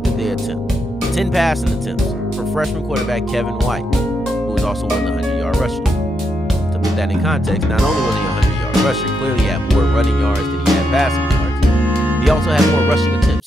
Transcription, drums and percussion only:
0.05 kick medium
0.05 closed hi-hat medium
0.38 closed hi-hat soft
0.69 kick medium
0.69 closed hi-hat medium
1.01 cross-stick medium
1.01 closed hi-hat medium
1.34 closed hi-hat soft
1.66 kick medium
1.66 closed hi-hat medium
1.98 kick medium
1.98 closed hi-hat medium
2.32 closed hi-hat soft
2.64 closed hi-hat medium
2.96 cross-stick medium
2.96 closed hi-hat medium
3.29 closed hi-hat soft
3.61 kick medium
3.61 closed hi-hat medium
3.93 kick medium
3.93 closed hi-hat medium
4.26 closed hi-hat soft
4.57 kick medium
4.57 closed hi-hat medium
4.90 cross-stick medium
4.90 closed hi-hat medium
5.22 closed hi-hat soft
5.54 kick medium
5.54 closed hi-hat medium
5.85 kick medium
5.85 closed hi-hat medium
6.19 closed hi-hat soft
6.50 kick medium
6.50 closed hi-hat medium
6.83 snare soft
7.14 high tom medium
7.31 mid tom medium
7.47 mid tom medium
7.62 floor tom medium
7.79 kick loud
7.79 crash loud
8.12 ride soft
8.43 kick loud
8.43 ride medium
8.75 snare loud
8.75 clap loud
8.75 ride medium
9.07 ride soft
9.39 kick loud
9.39 ride medium
9.71 kick loud
9.71 ride medium
10.04 ride soft
10.35 ride medium
10.66 snare loud
10.66 clap loud
10.66 ride medium
10.99 ride soft
11.31 kick loud
11.31 ride medium
11.63 kick loud
11.63 ride medium
11.95 ride soft
12.27 kick loud
12.27 ride medium
12.59 snare loud
12.59 clap loud
12.59 ride medium
12.91 ride soft
13.22 kick loud
13.22 ride medium

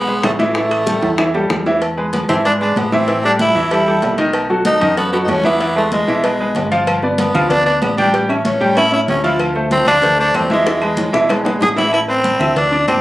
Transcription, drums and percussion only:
0.08 high bongo soft
0.08 high conga soft
0.23 high bongo medium
0.23 low bongo medium
0.23 high conga medium
0.23 high timbale medium
0.23 low timbale medium
0.23 claves medium
0.40 high conga medium
0.40 high timbale medium
0.55 high bongo medium
0.55 high conga soft
0.71 high bongo soft
0.71 high conga soft
0.71 high timbale medium
0.71 claves medium
0.87 high bongo medium
0.87 high conga loud
0.87 low timbale medium
1.03 high conga soft
1.03 high timbale loud
1.18 high bongo medium
1.18 high conga soft
1.18 high timbale medium
1.18 claves medium
1.34 high bongo soft
1.34 high conga soft
1.34 low timbale medium
1.50 high bongo medium
1.50 low bongo medium
1.50 high conga medium
1.50 low timbale medium
1.66 high bongo soft
1.66 low timbale medium
1.82 cowbell loud
1.82 high conga soft
1.82 low agogo loud
1.98 high conga soft
2.13 cowbell medium
2.13 high conga loud
2.13 low timbale medium
2.13 low agogo medium
2.29 high conga soft
2.29 low conga medium
2.29 low agogo loud
2.45 cowbell loud
2.45 high conga soft
2.60 high conga soft
2.60 low agogo medium
2.76 cowbell medium
2.76 high conga medium
2.76 low timbale medium
2.76 low agogo loud
2.92 high conga medium
3.08 cowbell loud
3.08 high conga soft
3.08 low agogo medium
3.24 high conga soft
3.24 low agogo loud
3.39 cowbell medium
3.39 high conga loud
3.39 low timbale medium
3.56 high conga soft
3.56 low agogo medium
3.71 cowbell loud
3.71 high conga soft
3.71 low agogo loud
3.87 high conga soft
4.02 cowbell medium
4.02 high conga medium
4.02 low timbale medium
4.02 low agogo medium
4.18 cowbell medium
4.33 cowbell loud
4.33 high conga soft
4.33 low agogo loud
4.50 high conga soft
4.65 cowbell medium
4.65 high conga loud
4.65 low timbale medium
4.65 low agogo medium
4.81 high conga soft
4.81 low conga medium
4.81 low agogo loud
4.97 cowbell loud
4.97 high conga soft
5.12 high conga soft
5.12 low agogo medium
5.28 cowbell medium
5.28 high conga medium
5.28 low timbale medium
5.28 low agogo loud
5.44 high conga medium
5.60 cowbell loud
5.60 high conga soft
5.60 low agogo medium
5.76 high conga soft
5.76 low agogo loud
5.92 cowbell medium
5.92 high conga loud
5.92 low timbale medium
6.07 high conga soft
6.07 low agogo medium
6.23 cowbell loud
6.23 high conga soft
6.23 low agogo loud
6.39 high conga soft
6.55 cowbell medium
6.55 high conga medium
6.55 low timbale medium
6.55 low agogo medium
6.72 cowbell medium
6.87 cowbell loud
6.87 high conga soft
6.87 low agogo loud
6.87 claves medium
7.03 high conga soft
7.18 cowbell medium
7.18 high conga loud
7.18 low timbale medium
7.18 low agogo medium
7.35 high conga soft
7.35 low conga medium
7.35 low agogo loud
7.35 claves medium
7.50 cowbell loud
7.50 high conga soft
7.50 low conga medium
7.66 high conga soft
7.66 low agogo medium
7.82 cowbell medium
7.82 high conga medium
7.82 low timbale medium
7.82 low agogo loud
7.82 claves medium
7.98 high conga medium
8.14 cowbell loud
8.14 high conga soft
8.14 low agogo medium
8.29 high conga soft
8.29 low agogo loud
8.29 claves medium
8.45 cowbell medium
8.45 high conga loud
8.45 low timbale medium
8.61 high conga soft
8.61 low agogo medium
8.77 cowbell loud
8.77 high conga soft
8.77 low agogo loud
8.77 claves medium
8.93 high conga soft
9.08 cowbell medium
9.08 high conga medium
9.08 low timbale medium
9.08 low agogo medium
9.24 cowbell medium
9.39 cowbell loud
9.39 high conga soft
9.39 low agogo loud
9.39 claves medium
9.55 high conga soft
9.71 cowbell medium
9.71 high conga loud
9.71 low timbale medium
9.71 low agogo medium
9.87 high conga soft
9.87 low conga medium
9.87 low agogo loud
9.87 claves medium
10.02 cowbell loud
10.02 high conga soft
10.02 low conga medium
10.18 high conga soft
10.18 low agogo medium
10.34 cowbell medium
10.34 high conga medium
10.34 low timbale medium
10.34 low agogo loud
10.34 claves medium
10.50 high conga medium
10.66 cowbell loud
10.66 high bongo medium
10.66 high conga soft
10.66 low agogo medium
10.82 high conga soft
10.82 low agogo loud
10.82 claves medium
10.97 cowbell medium
10.97 high conga loud
10.97 high timbale medium
11.14 high bongo medium
11.14 low agogo medium
11.29 cowbell loud
11.29 low bongo medium
11.29 high conga soft
11.29 high timbale medium
11.29 low agogo loud
11.29 claves medium
11.45 low bongo medium
11.45 low timbale medium
11.61 cowbell medium
11.61 low bongo medium
11.61 high conga medium
11.61 low timbale medium
11.61 low agogo medium
11.77 cowbell medium
11.77 low bongo medium
11.77 low timbale medium
11.93 cowbell loud
11.93 high conga soft
11.93 low agogo loud
11.93 claves medium
12.09 high conga soft
12.24 cowbell medium
12.24 high conga loud
12.24 low timbale medium
12.24 low agogo medium
12.40 high conga soft
12.40 low conga medium
12.40 low agogo loud
12.40 claves medium
12.56 cowbell loud
12.56 high conga soft
12.56 low conga medium
12.71 high conga soft
12.71 low agogo medium
12.88 cowbell medium
12.88 high conga medium
12.88 low timbale medium
12.88 low agogo loud
12.88 claves medium

